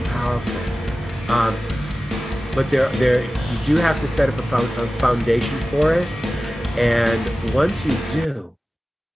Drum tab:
CC |----------------|----------------|x---------------|----------------|
RD |x-x-x-x-x-x-x-x-|x-x-x-x-x-x-x-x-|--x-x-x-x-x-x-x-|x-x-x-x-x-x-x-x-|
SD |-o--o-------o---|-o--o-------o---|----o-------o---|----o-------o---|
BD |o-o---o-o-------|o-o---o-o----o--|o-o---o-o-------|o-o---o-o----o--|

CC |----------------|
RD |x-x-x-x-x-x-x-x-|
SD |-o--o-------o---|
BD |o-o---o-o-------|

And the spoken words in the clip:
powerful. Um, but there, there, you do have to set up a, found, a foundation for it. And once you do,